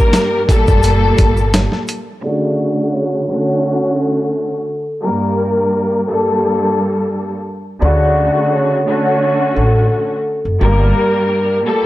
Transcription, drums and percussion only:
0.13 snare loud
0.13 snare medium
0.13 closed hi-hat loud
0.13 shaker medium
0.49 kick medium
0.49 closed hi-hat medium
0.49 shaker medium
0.67 kick loud
0.67 shaker medium
0.83 closed hi-hat loud
0.83 shaker medium
1.18 kick medium
1.18 closed hi-hat medium
1.18 shaker soft
1.37 shaker soft
1.54 snare loud
1.54 closed hi-hat loud
1.54 shaker medium
1.72 snare soft
1.88 closed hi-hat medium
1.88 shaker soft

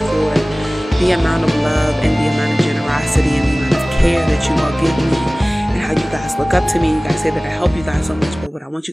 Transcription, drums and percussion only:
0.08 open hi-hat medium
0.36 snare loud
0.36 open hi-hat medium
0.50 snare soft
0.64 open hi-hat medium
0.92 kick loud
0.92 crash loud
1.20 kick medium
1.20 open hi-hat medium
1.48 snare loud
1.48 open hi-hat medium
1.75 kick medium
1.75 open hi-hat medium
2.03 kick medium
2.03 open hi-hat medium
2.31 open hi-hat medium
2.59 snare loud
2.59 open hi-hat medium
2.73 snare soft
2.88 open hi-hat medium
3.01 snare soft
3.15 kick loud
3.15 open hi-hat medium
3.43 kick medium
3.43 open hi-hat medium
3.71 snare loud
3.71 open hi-hat medium
4.00 kick medium
4.00 open hi-hat medium
4.27 kick medium
4.27 snare medium
4.56 snare medium
4.84 snare loud
4.98 snare medium
5.12 snare loud
5.26 snare medium
5.40 kick loud
5.40 open hi-hat medium
5.68 kick medium
5.96 snare loud
5.96 open hi-hat medium
6.53 kick loud
6.53 open hi-hat medium
6.81 kick medium
7.10 snare loud
7.10 open hi-hat medium
7.66 kick loud
7.66 open hi-hat soft
7.94 kick medium
8.22 snare loud
8.22 open hi-hat soft

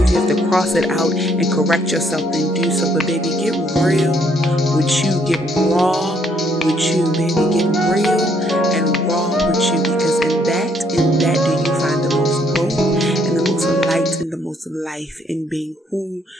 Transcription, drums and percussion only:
0.07 closed hi-hat soft
0.07 tambourine medium
0.14 tambourine medium
0.30 tambourine soft
0.38 open hi-hat loud
0.52 tambourine medium
0.60 tambourine medium
0.75 tambourine soft
0.83 finger snap soft
0.83 open hi-hat loud
0.98 tambourine medium
1.05 tambourine soft
1.20 tambourine soft
1.28 open hi-hat medium
1.43 tambourine medium
1.50 tambourine medium
1.66 tambourine soft
1.73 finger snap medium
1.73 open hi-hat loud
1.88 tambourine medium
1.96 tambourine medium
2.10 tambourine soft
2.18 open hi-hat loud
2.33 tambourine medium
2.40 tambourine medium
2.55 tambourine soft
2.63 finger snap soft
2.63 open hi-hat loud
2.78 tambourine medium
2.85 tambourine medium
3.00 finger snap medium
3.00 tambourine soft
3.08 open hi-hat medium
3.24 tambourine medium
3.31 tambourine medium
3.46 tambourine soft
3.53 open hi-hat loud
3.68 tambourine medium
3.76 tambourine medium
3.90 tambourine soft
3.98 open hi-hat medium
4.13 tambourine medium
4.21 tambourine medium
4.36 tambourine soft
4.44 finger snap soft
4.44 open hi-hat medium
4.58 tambourine medium
4.66 tambourine medium
4.82 tambourine soft
4.89 open hi-hat loud
5.03 tambourine medium
5.11 tambourine medium
5.26 tambourine soft
5.34 finger snap medium
5.34 open hi-hat medium
5.48 tambourine medium
5.56 tambourine medium
5.70 tambourine soft
5.79 open hi-hat medium
5.93 tambourine medium
6.01 tambourine medium
6.16 tambourine soft
6.24 finger snap soft
6.24 open hi-hat medium
6.38 tambourine medium
6.47 tambourine medium
6.61 finger snap medium
6.61 tambourine soft
6.69 open hi-hat medium
6.84 tambourine medium
6.91 tambourine medium
7.06 tambourine soft
7.14 open hi-hat medium
7.29 tambourine medium
7.37 tambourine medium
7.51 tambourine soft
7.59 open hi-hat medium
7.74 tambourine medium
7.81 tambourine medium
7.97 tambourine soft
8.04 finger snap soft
8.04 open hi-hat medium
8.19 tambourine medium
8.27 tambourine medium
8.42 tambourine soft
8.49 open hi-hat medium
8.64 tambourine medium
8.71 tambourine medium
8.86 tambourine soft
8.94 finger snap soft
8.94 open hi-hat medium
9.09 tambourine medium
9.17 tambourine medium
9.32 tambourine soft
9.40 open hi-hat medium
9.54 tambourine medium
9.62 tambourine medium
9.77 tambourine soft
9.85 finger snap soft
9.85 open hi-hat loud
9.99 tambourine medium
10.07 tambourine medium
10.22 finger snap medium
10.22 tambourine soft
10.30 open hi-hat medium
10.45 tambourine medium
10.53 tambourine medium
10.68 tambourine soft
10.75 open hi-hat loud
10.90 tambourine medium
10.97 tambourine medium
11.12 tambourine soft
11.20 open hi-hat loud
11.35 tambourine medium
11.42 tambourine medium
11.57 tambourine soft
11.65 finger snap soft
11.65 open hi-hat loud
11.79 tambourine medium
11.88 tambourine medium
12.03 tambourine soft
12.11 open hi-hat loud
12.25 tambourine medium
12.32 tambourine medium
12.47 tambourine soft
12.56 finger snap medium
12.56 open hi-hat loud
12.70 tambourine medium
12.78 tambourine medium
12.92 tambourine soft
13.01 open hi-hat loud
13.16 tambourine medium
13.24 tambourine medium
13.39 tambourine soft
13.46 finger snap soft
13.46 open hi-hat loud
13.61 tambourine medium
13.68 tambourine medium
13.83 finger snap medium
13.83 tambourine soft
13.91 open hi-hat loud
14.05 tambourine medium

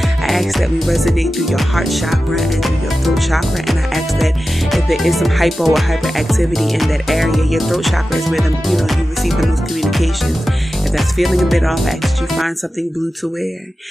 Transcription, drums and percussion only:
0.03 kick loud
0.03 closed hi-hat medium
0.18 high conga medium
0.29 open hi-hat loud
0.43 closed hi-hat medium
0.55 kick loud
0.55 clap loud
0.55 closed hi-hat medium
0.55 high conga medium
0.81 open hi-hat loud
0.95 closed hi-hat medium
0.95 high conga medium
0.95 low conga medium
1.08 kick loud
1.08 closed hi-hat medium
1.34 open hi-hat loud
1.48 closed hi-hat medium
1.48 high conga medium
1.60 kick loud
1.60 clap loud
1.60 closed hi-hat medium
1.74 low conga medium
1.86 open hi-hat loud
1.86 high conga medium
2.00 open hi-hat medium
2.00 low conga medium
2.12 kick loud
2.12 closed hi-hat medium
2.27 high conga loud
2.38 open hi-hat loud
2.52 closed hi-hat medium
2.64 kick loud
2.64 clap loud
2.64 closed hi-hat medium
2.64 high conga medium
2.90 open hi-hat loud
3.05 closed hi-hat medium
3.05 high conga medium
3.17 kick loud
3.17 closed hi-hat medium
3.42 open hi-hat loud
3.42 low conga medium
3.56 closed hi-hat medium
3.56 high conga medium
3.69 kick loud
3.69 clap loud
3.69 closed hi-hat medium
3.95 open hi-hat loud
3.95 high conga medium
4.09 closed hi-hat medium
4.21 kick loud
4.21 closed hi-hat medium
4.35 high conga medium
4.47 open hi-hat loud
4.61 closed hi-hat medium
4.61 low conga medium
4.73 kick loud
4.73 clap loud
4.73 closed hi-hat medium
4.73 high conga medium
4.99 open hi-hat loud
5.13 closed hi-hat medium
5.13 high conga medium
5.25 kick loud
5.25 closed hi-hat medium
5.51 open hi-hat loud
5.66 closed hi-hat medium
5.66 high conga medium
5.77 kick loud
5.77 clap loud
5.77 closed hi-hat medium
6.03 open hi-hat loud
6.03 high conga loud
6.17 open hi-hat medium
6.17 low conga loud
6.29 kick loud
6.29 closed hi-hat medium
6.44 high conga loud
6.55 open hi-hat loud
6.70 closed hi-hat medium
6.82 kick loud
6.82 clap loud
6.82 closed hi-hat medium
6.82 high conga medium
7.08 open hi-hat loud
7.22 closed hi-hat medium
7.22 high conga medium
7.34 kick loud
7.34 closed hi-hat medium
7.60 open hi-hat loud
7.60 low conga medium
7.74 closed hi-hat medium
7.74 high conga medium
7.86 kick loud
7.86 clap loud
7.86 closed hi-hat medium
8.12 open hi-hat loud
8.12 high conga loud
8.26 closed hi-hat medium
8.38 kick loud
8.38 closed hi-hat medium
8.53 high conga medium
8.64 open hi-hat loud
8.78 closed hi-hat medium
8.78 low conga medium
8.91 kick loud
8.91 clap loud
8.91 closed hi-hat medium
8.91 high conga medium
9.17 open hi-hat loud
9.31 closed hi-hat medium
9.31 high conga medium
9.43 kick loud
9.43 closed hi-hat medium
9.57 low conga medium
9.69 open hi-hat loud
9.83 closed hi-hat medium
9.83 high conga medium
9.95 kick loud
9.95 clap loud
9.95 closed hi-hat medium
10.21 open hi-hat loud
10.21 high conga loud
10.34 open hi-hat medium
10.34 low conga loud
10.47 kick loud
10.47 closed hi-hat medium
10.61 high conga medium
10.73 open hi-hat loud
10.87 closed hi-hat medium
10.99 kick loud
10.99 clap loud
10.99 closed hi-hat soft
10.99 high conga medium
11.25 open hi-hat loud
11.39 closed hi-hat medium
11.39 high conga medium
11.51 kick loud
11.51 closed hi-hat soft
11.77 open hi-hat loud
11.77 low conga medium
11.91 closed hi-hat medium
11.91 high conga medium
12.04 kick loud
12.04 clap loud
12.04 closed hi-hat medium
12.30 open hi-hat loud
12.30 high conga medium

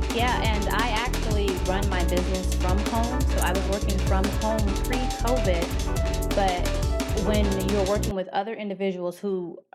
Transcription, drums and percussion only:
0.02 snare medium
0.10 snare loud
0.10 closed hi-hat medium
0.10 shaker soft
0.19 kick medium
0.19 snare soft
0.19 shaker medium
0.28 closed hi-hat medium
0.28 open hi-hat medium
0.45 kick loud
0.45 closed hi-hat medium
0.45 closed hi-hat loud
0.45 shaker medium
0.54 snare medium
0.62 closed hi-hat medium
0.62 shaker soft
0.71 shaker medium
0.79 snare loud
0.79 closed hi-hat medium
0.79 closed hi-hat loud
0.79 shaker soft
0.88 closed hi-hat soft
0.96 snare loud
0.96 closed hi-hat medium
0.96 open hi-hat medium
1.05 closed hi-hat soft
1.14 snare loud
1.14 closed hi-hat medium
1.14 shaker soft
1.22 snare soft
1.22 closed hi-hat soft
1.31 kick loud
1.31 closed hi-hat medium
1.31 open hi-hat medium
1.31 shaker soft
1.48 snare loud
1.48 closed hi-hat medium
1.48 shaker soft
1.57 kick medium
1.57 snare soft
1.57 shaker medium
1.65 closed hi-hat medium
1.65 open hi-hat medium
1.83 kick loud
1.83 closed hi-hat medium
1.83 closed hi-hat loud
1.83 shaker soft
1.91 snare soft
2.00 closed hi-hat medium
2.00 shaker soft
2.09 closed hi-hat soft
2.09 shaker medium
2.17 snare loud
2.17 closed hi-hat medium
2.17 shaker soft
2.26 snare medium
2.34 closed hi-hat medium
2.34 open hi-hat medium
2.43 closed hi-hat soft
2.52 closed hi-hat medium
2.52 shaker soft
2.60 snare soft
2.60 closed hi-hat soft
2.69 kick loud
2.69 closed hi-hat medium
2.69 shaker soft
2.78 snare medium
2.86 snare loud
2.86 closed hi-hat medium
2.86 shaker soft
2.95 kick medium
2.95 snare soft
2.95 shaker medium
3.03 closed hi-hat medium
3.03 open hi-hat medium
3.21 kick loud
3.21 closed hi-hat medium
3.21 shaker soft
3.30 snare medium
3.38 closed hi-hat medium
3.38 shaker soft
3.47 shaker medium
3.55 snare loud
3.55 closed hi-hat medium
3.55 shaker soft
3.64 closed hi-hat soft
3.73 closed hi-hat medium
3.73 open hi-hat medium
3.81 closed hi-hat soft
3.90 closed hi-hat medium
3.90 shaker soft
3.98 snare soft
3.98 closed hi-hat soft
4.07 kick loud
4.07 closed hi-hat medium
4.07 open hi-hat medium
4.07 shaker soft
4.24 snare loud
4.24 closed hi-hat medium
4.24 shaker soft
4.33 kick medium
4.33 snare soft
4.33 shaker medium
4.41 closed hi-hat medium
4.41 open hi-hat medium
4.59 kick loud
4.59 closed hi-hat medium
4.59 shaker soft
4.67 snare soft
4.76 closed hi-hat medium
4.76 shaker soft
4.85 closed hi-hat soft
4.85 shaker medium
4.93 snare loud
4.93 closed hi-hat medium
4.93 shaker soft
5.02 snare medium
5.10 closed hi-hat medium
5.10 open hi-hat medium
5.19 closed hi-hat soft
5.28 closed hi-hat medium
5.28 shaker soft
5.36 snare soft
5.36 closed hi-hat soft
5.45 kick loud
5.45 closed hi-hat medium
5.45 shaker soft
5.54 snare medium
5.62 snare loud
5.62 closed hi-hat medium
5.62 shaker soft
5.71 kick medium
5.71 snare soft
5.71 shaker medium
5.79 closed hi-hat medium
5.79 open hi-hat medium
5.97 kick loud
5.97 closed hi-hat medium
5.97 shaker soft
6.05 snare medium
6.14 closed hi-hat medium
6.14 shaker soft
6.23 shaker medium
6.31 snare loud
6.31 closed hi-hat medium
6.31 shaker soft
6.40 closed hi-hat soft
6.48 snare loud
6.48 closed hi-hat medium
6.48 open hi-hat medium
6.57 closed hi-hat soft
6.66 snare loud
6.66 closed hi-hat medium
6.66 shaker soft
6.74 snare soft
6.74 closed hi-hat soft
6.83 kick loud
6.83 closed hi-hat medium
6.83 open hi-hat medium
6.83 shaker soft
7.00 snare loud
7.00 closed hi-hat medium
7.00 shaker soft
7.09 kick medium
7.09 snare soft
7.09 shaker medium
7.17 closed hi-hat medium
7.17 open hi-hat medium
7.34 kick loud
7.34 closed hi-hat medium
7.34 shaker medium
7.43 snare soft
7.52 closed hi-hat medium
7.52 shaker soft
7.60 closed hi-hat soft
7.60 shaker medium
7.69 snare loud
7.69 closed hi-hat medium
7.69 shaker soft
7.78 snare medium
7.86 closed hi-hat medium
7.86 open hi-hat medium
7.95 closed hi-hat soft
8.03 closed hi-hat medium
8.03 shaker medium

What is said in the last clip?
Yeah, and I actually run my business from home. So I oh, was oh, working yeah. from home pre COVID. But when you're working with other individuals who